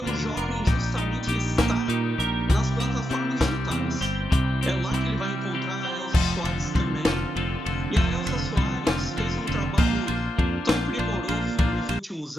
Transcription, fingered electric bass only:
0.06 D2
0.37 F1
0.67 A#1
1.27 A#1
1.88 A#2
2.19 A#1
2.50 C2
3.11 C3
3.41 C2
3.70 E2
4.01 G1
4.32 C2
4.92 C2
6.14 F1
6.44 F1
6.75 C2
7.05 F1
7.36 F1
7.66 F1
7.97 F1
8.27 F1
8.57 C2
8.87 F1
9.18 F1
9.49 F1
9.78 A#1
10.09 A#1
10.38 F2
10.69 A#1
10.99 A#1
11.29 A#1
11.59 A#1
11.89 A#1

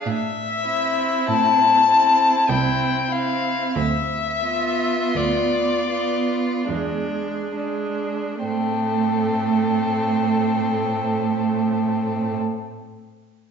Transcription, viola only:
0.66 C4
1.89 C4
2.51 C4
3.13 C4
4.44 B3
5.90 B3
6.69 G#3
7.56 G#3
8.44 A3

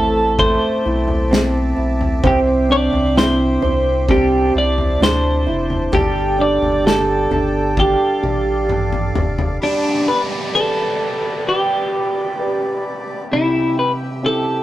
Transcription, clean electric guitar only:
Already playing: A4
0.39 C5
2.27 G4
2.72 D5
3.18 C5
4.11 G4
4.58 D5
5.03 C5
5.95 G4
6.41 D5
6.87 A4
7.80 G4
9.63 D4
10.08 B4
10.55 A4
11.49 G4
13.33 E4
13.79 B4
14.26 A4

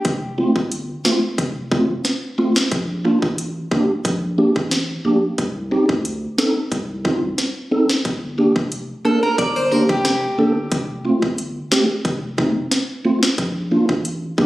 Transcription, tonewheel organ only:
0.38 A3 C4 F4
1.05 A3 C4 F4
1.71 A3 C4 F4
2.38 A3 C4 F4
3.05 A#3 D4 F4
3.71 A#3 D4 G4
4.38 A#3 D4 G4
5.05 A#3 D4 G4
5.71 C4 D#4 G4
6.38 C4 D#4 A4
7.05 C4 D#4 F4
7.71 C4 D#4 A4
8.38 A#3 D4 G4
9.05 A#3 D4 A#4
9.71 A#3 D4 G4
10.38 A#3 D4 A4
11.05 A3 C4 F4
11.71 A3 C4 G4
12.38 A3 C4 D#4
13.05 A3 C4 F4
13.71 A#3 D4 F4
14.38 A#3 D4 G4

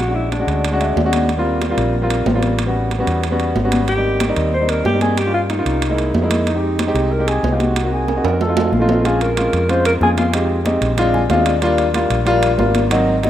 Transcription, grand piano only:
0.06 G#3 C#4 D4 F#4
0.39 G#3 C#4 D4 F#4
0.72 G#3 C#4 D4 F#4
0.81 E5
0.97 D5
1.04 G#3 C#4 D4 F#4
1.37 G3 A#3 C4 F4
1.69 G3 A#3 C4 F4
2.02 G3 A#3 C4 F4
2.34 G3 A#3 C4 F4
2.66 G3 B3 C#4 F#4
2.98 G3 B3 C#4 F#4
3.31 G3 B3 C#4 F#4
3.63 G3 B3 C#4 F#4
3.96 G3 A#3 C4 D#4
4.27 G3 A#3 C4 D#4
4.60 G3 A#3 C4 D#4
4.92 G3 A#3 C4 D#4
5.25 G3 A#3 C#4 F4
5.57 G3 A#3 C#4 F4
5.89 G#3 A#3 D#4 E4
6.22 G#3 A#3 D#4 E4
6.54 G#3 C4 D#4 G4
6.86 G#3 C4 D#4 G4
7.18 G#3 C4 D#4 G4
7.50 G#3 C4 D#4 G4
7.83 A#3 C4 D#4 F#4
8.15 A#3 C4 D#4 F#4
8.47 A3 C4 D#4 F4
8.80 A3 C4 D#4 F4
9.04 G#3 C4 C#4 F4
9.36 G#3 C4 C#4 F4
9.68 G#3 C4 C#4 F4
10.00 G#3 C4 C#4 F4
10.33 G#3 C4 D#4 G4
10.65 G#3 C4 D#4 G4
10.97 G#3 C4 D4 F4
11.14 G#5
11.30 G#3 C4 D4 F4 F5
11.47 D5
11.62 G3 A#3 D4 F4
11.93 G3 A#3 D4 F4
12.25 G3 A#3 D4 F4
12.57 G3 A#3 D4 F4
12.90 F#3 A#3 C4 D#4
13.23 F#3 A#3 C4 D#4

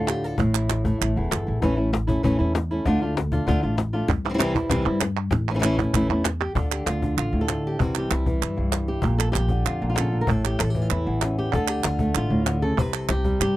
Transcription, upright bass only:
Already playing: D2
0.39 A1
1.01 A1
1.17 E1
1.32 G1
1.48 A1
1.63 A1
2.25 A1
2.40 E2
2.87 D2
3.48 D2
3.63 A1
4.09 C2
4.71 C2
4.86 G2
5.32 A1
5.94 A1
6.09 E2
6.55 D2
6.86 D2
7.17 A1
7.33 D2
7.80 C2
8.11 C2
8.42 G2
8.58 C2
9.05 A#1
9.35 A#1
9.66 F2
9.82 A#1
10.29 A1
10.60 A1
10.91 E2
11.07 A1
11.54 D2
11.84 D2
12.15 A1
12.30 D2
12.78 C2
13.09 C2
13.40 G2

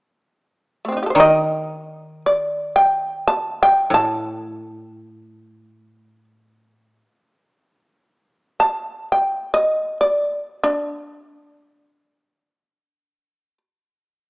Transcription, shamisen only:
0.85 A3 C4
0.92 D4
0.97 D#4
1.03 G4 A4
1.10 C5
1.15 D5
1.20 D#5
2.26 D5
2.76 G5
3.27 A5
3.63 G5
3.94 A5
8.60 A5
9.12 G5
9.54 D#5
10.01 D5
10.63 D4

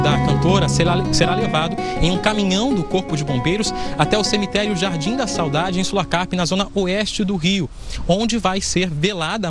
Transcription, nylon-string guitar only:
0.11 B3
0.30 G#4
0.48 B3
0.85 F#4
1.05 D#4
1.23 F#4
1.41 A#3
1.78 F#4
1.96 C#4
2.15 G#4
2.33 C#4
2.71 G#4
2.91 C#4
3.09 F4
3.28 B3
3.66 F#4
3.85 C#4
4.05 F#4
4.25 B3
4.65 F#4
4.85 C#4
5.06 F4
5.27 C#4 F4
5.35 G#4
5.39 C#5

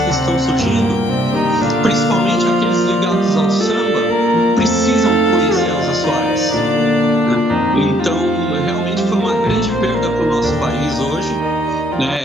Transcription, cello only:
Already playing: D3
0.09 C3
0.59 A#2
1.10 C3
1.35 D#3
1.60 D3
2.12 F3
3.11 G3
3.60 A3
4.08 A#3
4.57 A3
5.55 F3
6.03 D#3
6.51 D3
7.48 D#3
7.71 G3
7.96 F3
8.96 G3
9.21 A#3
9.46 A3
9.70 C4
9.94 A#3
10.42 D3
10.92 D#3
11.91 F3

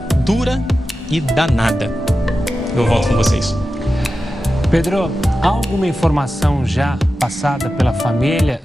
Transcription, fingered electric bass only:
0.11 A1
0.70 muted fingered electric bass stroke
1.29 muted fingered electric bass stroke
1.49 B1
1.89 muted fingered electric bass stroke
2.08 A1
2.87 F#1
3.27 G1
3.86 B1
4.45 C2
5.04 muted fingered electric bass stroke
5.23 B1
6.42 E2
7.01 muted fingered electric bass stroke
7.61 muted fingered electric bass stroke
7.80 G2
8.20 muted fingered electric bass stroke
8.39 F#2

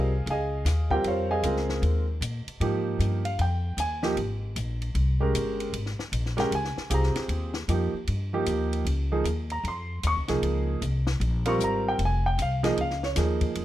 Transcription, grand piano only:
Already playing: G3 C4 F4 G#4 A#4 D#5 F5 G#5
0.30 G#4 D#5 F5 G#5
0.90 G3 C4 F4 G4 A#4 G5
1.07 F4 C5 C#5 F5
1.31 G#4 D#5 F5 G#5
1.44 G#3 C4 F4 A#4
2.61 F3 A#3 D#4 G4
3.25 F5
3.41 G5
3.80 G#5
4.03 F3 A#3 D#4 G4
5.20 G#3 C#4 G4 A#4
6.37 G#3 C#4 G4 A#4 G5
6.55 G#5
6.90 C4 F4 G4 G#4
6.94 A#5
7.69 F3 A#3 D#4 G4
8.33 F3 A#3 D#4 G4
9.12 F3 A#3 D#4 G#4
9.52 A#5
9.68 C6
10.07 C#6
10.29 F3 A#3 D#4 G#4
11.46 G3 C4 F4 A#4 C#6
11.64 A#5
11.88 G5
12.05 G#5
12.26 G5
12.42 F5
12.63 F3 A#3 D#4 G#4 D#5
12.81 F5
13.04 C#5
13.17 F3 A#3 D#4 G#4

